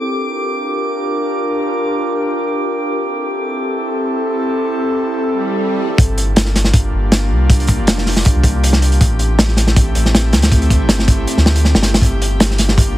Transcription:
Already playing: analog synth pad D4 F4 G4 A#4, synth texture D6
2.97 analog synth pad C4 E4 A4
5.23 swell
5.98 sub bass G1, analog synth pad A#3 D4 F4 G4, kick, closed hi-hat
6.18 closed hi-hat
6.36 snare, closed hi-hat
6.45 snare
6.55 snare, closed hi-hat
6.64 snare
6.74 kick, closed hi-hat
6.93 sub bass G1
7.12 snare, closed hi-hat
7.31 sub bass C2
7.50 kick, closed hi-hat
7.60 closed hi-hat
7.67 kick, closed hi-hat
7.78 sub bass F1
7.87 snare, closed hi-hat
7.98 snare
8.06 snare, open hi-hat
8.16 snare
8.25 kick, closed hi-hat
8.35 sub bass C2
8.43 kick, closed hi-hat
8.64 closed hi-hat
8.73 snare
8.82 closed hi-hat
8.92 closed hi-hat
9.01 sub bass A1, analog synth pad A3 C4 E4, kick, closed hi-hat
9.19 closed hi-hat
9.39 snare, closed hi-hat
9.48 snare
9.57 snare, closed hi-hat
9.67 snare
9.76 kick, closed hi-hat
9.95 sub bass A1, closed hi-hat
10.06 snare
10.15 snare, closed hi-hat
10.33 sub bass D2, snare, closed hi-hat
10.42 snare, closed hi-hat
10.52 kick, closed hi-hat
10.62 closed hi-hat
10.70 kick, closed hi-hat
10.80 sub bass G1
10.89 snare, closed hi-hat
10.99 snare
11.08 kick, closed hi-hat
11.27 closed hi-hat
11.37 sub bass D2, snare
11.46 snare
11.56 closed hi-hat
11.65 snare
11.75 sub bass G1, snare
11.82 snare, closed hi-hat
11.94 snare, closed hi-hat
12.02 sub bass G1, analog synth pad A#3 D4 F4, kick, closed hi-hat
12.22 closed hi-hat
12.40 snare, closed hi-hat
12.51 snare
12.58 snare, closed hi-hat
12.69 snare
12.78 kick, closed hi-hat

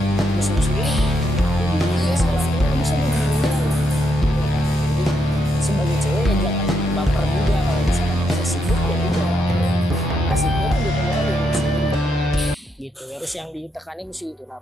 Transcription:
Already playing: picked electric bass G1, distorted electric guitar G2
0.17 snare, open hi-hat
0.57 picked electric bass D1, distorted electric guitar D2, kick, open hi-hat
0.98 kick, open hi-hat
1.20 snare
1.38 picked electric bass F1, distorted electric guitar F2, kick, open hi-hat
1.79 snare, open hi-hat
2.19 picked electric bass E1, distorted electric guitar E2, kick, open hi-hat
2.60 picked electric bass D1, distorted electric guitar D2, kick, open hi-hat
3.01 open hi-hat
3.42 snare, open hi-hat
3.83 open hi-hat
4.22 picked electric bass D1, distorted electric guitar D2, kick, open hi-hat
4.64 open hi-hat
5.04 snare, open hi-hat
5.45 open hi-hat
5.86 open hi-hat
6.25 picked electric bass G1, distorted electric guitar G2, kick, open hi-hat
6.67 snare, open hi-hat
7.06 picked electric bass D1, distorted electric guitar D2, kick, open hi-hat
7.47 kick, open hi-hat
7.69 snare
7.88 picked electric bass F1, distorted electric guitar F2, kick, open hi-hat
8.28 snare, open hi-hat
8.69 picked electric bass E1, distorted electric guitar E2, kick, open hi-hat
9.09 picked electric bass F1, distorted electric guitar F2, snare
9.50 high tom
9.90 picked electric bass E1, distorted electric guitar E2, mid tom
10.10 mid tom
10.31 picked electric bass D1, distorted electric guitar D2, lead electric guitar G5, floor tom
10.51 floor tom
10.71 picked electric bass D1, distorted electric guitar D2, lead electric guitar F5, kick, crash
11.12 lead electric guitar D5, ride
11.53 snare, ride
11.93 picked electric bass D2, distorted electric guitar D3, lead electric guitar C5, ride
12.33 kick, ride

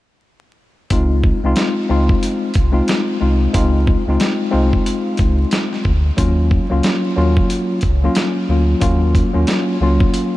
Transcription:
0.90 sub bass C#2, tine electric piano G#3 C4 D#4 F4, kick, closed hi-hat
1.24 kick
1.44 sub bass C2, tine electric piano G#3 C4 D#4 F4
1.56 snare, closed hi-hat
1.89 sub bass C#2, tine electric piano G#3 C4 D#4 F4
2.09 kick
2.23 closed hi-hat
2.54 sub bass C2, kick, closed hi-hat
2.72 tine electric piano G#3 C4 D#4 F4
2.88 snare, closed hi-hat
3.20 sub bass C2, tine electric piano G#3 C4 D#4 F4
3.53 sub bass C#2, tine electric piano G#3 C4 D#4 F4, kick, closed hi-hat
3.87 kick
4.07 sub bass C#2, tine electric piano G#3 C4 D#4 F4
4.20 snare, closed hi-hat
4.50 sub bass C2, tine electric piano G#3 C4 D#4 F4
4.73 kick
4.86 closed hi-hat
5.17 sub bass C#2, kick, closed hi-hat
5.51 snare, closed hi-hat
5.73 snare
5.85 sub bass D2, kick
6.17 sub bass D#2, tine electric piano F#3 A#3 C#4 F4, kick, closed hi-hat
6.51 kick
6.70 sub bass C#2, tine electric piano F#3 A#3 C#4 F4
6.83 snare, closed hi-hat
7.16 sub bass D#2, tine electric piano F#3 A#3 C#4 F4
7.37 kick
7.50 closed hi-hat
7.81 sub bass C#2, kick, closed hi-hat
8.03 tine electric piano F#3 A#3 C#4 F4
8.15 snare, closed hi-hat
8.49 sub bass D2, tine electric piano F#3 A#3 C#4 F4
8.80 sub bass D#2, tine electric piano F#3 A#3 C#4 F4, kick, closed hi-hat
9.15 kick, closed hi-hat
9.33 sub bass D#2, tine electric piano F#3 A#3 C#4 F4
9.47 snare, closed hi-hat
9.81 sub bass C#2, tine electric piano F#3 A#3 C#4 F4
10.00 kick
10.14 closed hi-hat

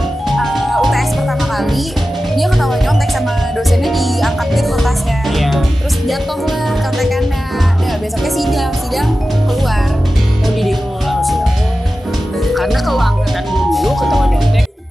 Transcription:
0.00 upright bass D#2, vibraphone F#5
0.19 vibraphone G#5
0.26 upright bass C#2, kick, snare, hi-hat pedal
0.31 vibraphone A#5
0.44 vibraphone G5, muted upright bass stroke, snare
0.55 upright bass B1, vibraphone G#5, brush sweep, kick, snare
0.69 vibraphone A#5
0.78 vibraphone G#5
0.83 upright bass A#1, upright piano F#3 C#4 D#4 F4 A#4, vibraphone F#5, kick, snare, hi-hat pedal
1.01 vibraphone D#5, snare
1.11 upright bass D2, brush sweep, kick, snare
1.16 vibraphone C#5
1.39 upright bass B1, kick, snare, hi-hat pedal
1.58 upright piano G#3 C#4 D4 F4 A#4
1.68 upright bass C#2, brush sweep, kick, snare
1.86 muted upright bass stroke
1.96 upright bass F2, kick, snare, hi-hat pedal
2.01 vibraphone F5
2.13 vibraphone D5, snare
2.24 upright bass G#2, brush sweep, kick, snare
2.28 vibraphone D#5
2.44 vibraphone F#4
2.52 upright bass A#2, vibraphone A#4, kick, snare, hi-hat pedal
2.70 vibraphone D#5, snare
2.80 upright bass B2, vibraphone F5, brush sweep, kick, snare
2.90 upright bass G#2
2.94 vibraphone F#5
3.03 vibraphone F5
3.08 upright bass G#2, kick, snare, hi-hat pedal
3.13 vibraphone D#5
3.26 vibraphone F5, snare
3.37 upright bass D#2, brush sweep, kick, snare
3.41 vibraphone F#5
3.57 vibraphone A#4
3.65 upright bass F2, vibraphone C#5, kick, snare, hi-hat pedal
3.83 upright piano F#3 C#4 D#4 F4 A#4, vibraphone F5, muted upright bass stroke, snare
3.94 upright bass F#2, vibraphone F#5, brush sweep, kick, snare
4.13 vibraphone F5
4.22 upright bass D#2, vibraphone D#5, kick, snare, hi-hat pedal
4.40 vibraphone C#5, snare
4.50 upright bass A#1, upright piano G#3 C#4 D4 F4 A#4, vibraphone D5, brush sweep, kick, snare
4.59 upright bass G#1
4.68 upright bass F1, vibraphone A#4
4.78 upright bass C2, kick, snare, hi-hat pedal
4.96 kick, snare
5.06 upright bass C#2, snare
5.24 upright piano G#3 C#4 D4 F4 A#4, snare
5.34 upright bass D2, snare, hi-hat pedal
5.52 upright piano F#3 C#4 D#4 F4 C#5, mid tom
5.63 upright bass D#2, brush sweep, kick, snare, crash
5.91 upright bass F2, vibraphone A#4, kick, snare, hi-hat pedal
6.09 vibraphone C#5, snare
6.19 upright bass F#2, brush sweep, kick, snare
6.36 upright piano F#3 C#4 D#4 F4 A#4
6.47 upright bass A#2, vibraphone D#5, kick, snare, hi-hat pedal
6.65 upright piano G#3 B3 D#4 F#4 A#4, snare
6.75 upright bass G#2, brush sweep, kick, snare
6.92 vibraphone B4, snare, ride
7.03 upright bass F#2, hi-hat pedal
7.21 kick, snare
7.32 upright bass D#2, brush sweep, kick, snare
7.50 upright piano G#3 B3 D#4 F#4 A#4
7.60 upright bass F2, kick, snare, hi-hat pedal
7.78 upright piano F#3 C#4 D#4 F4 A#4, snare
7.88 upright bass D#2, brush sweep, kick, snare
8.16 upright bass B1, upright piano F#3 C#4 D#4 F4 A#4, vibraphone C#5, kick, snare, hi-hat pedal
8.36 vibraphone F5
8.44 upright bass C#2, upright piano F#3 C#4 D#4 F4 G#4, brush sweep, kick, snare
8.72 upright bass B1, vibraphone F#5, kick, snare, hi-hat pedal
8.90 upright piano F#3 C#4 D#4 F4 G#4, snare
9.01 upright bass A#1, brush sweep, kick, snare
9.11 upright bass F#1
9.20 upright bass D#1, vibraphone D#5
9.30 upright bass G#1, upright piano F#3 C#4 D#4 F4 A#4, kick, snare, hi-hat pedal
9.48 snare
9.58 upright bass F#1, brush sweep, kick, snare
9.76 upright piano F#3 C#4 D#4 F4 C#5, kick
9.86 upright bass F1, hi-hat pedal
10.05 snare
10.15 upright bass G#1, upright piano G#3 B3 D#4 F#4 A#4, brush sweep, kick, snare, crash
10.43 upright bass A#1, vibraphone D#5, kick, snare, hi-hat pedal
10.61 vibraphone F#5, snare
10.71 upright bass B1, brush sweep, kick, snare
11.00 upright bass C#2, vibraphone G#5, kick, snare, hi-hat pedal
11.28 upright bass D#2, brush sweep, kick, snare
11.46 vibraphone F#5, kick, crash
11.56 upright bass F2, hi-hat pedal
11.85 upright bass F#2, brush sweep, kick, snare
12.03 upright piano G#3 B3 D#4 F#4 A#4
12.13 upright bass D#2, kick, snare, hi-hat pedal
12.31 upright piano G#3 B3 D#4 F#4 C#5, vibraphone A#4
12.42 upright bass B1, vibraphone B4, brush sweep, kick, snare
12.61 vibraphone D#5
12.70 upright bass A#1, vibraphone F#5, kick, snare, hi-hat pedal
12.88 vibraphone A#5, snare
12.98 upright bass G#1, vibraphone B5, brush sweep, kick, snare
13.17 vibraphone D#5
13.27 upright bass B1, vibraphone F#5, kick, snare, hi-hat pedal
13.44 vibraphone A#5, snare
13.55 upright bass D#2, brush sweep, kick, snare
13.59 vibraphone G#5
13.76 vibraphone F#5
13.83 upright bass C#2, vibraphone G#5, kick, snare, hi-hat pedal
13.96 vibraphone A#5
14.01 upright piano F#3 C#4 D#4 F4 A#4, snare
14.06 vibraphone G#5
14.12 upright bass F#1, vibraphone F#5, brush sweep, kick, snare
14.32 vibraphone F5
14.40 upright bass G#1, kick, snare, hi-hat pedal
14.44 vibraphone D#5
14.58 vibraphone D5, kick, crash

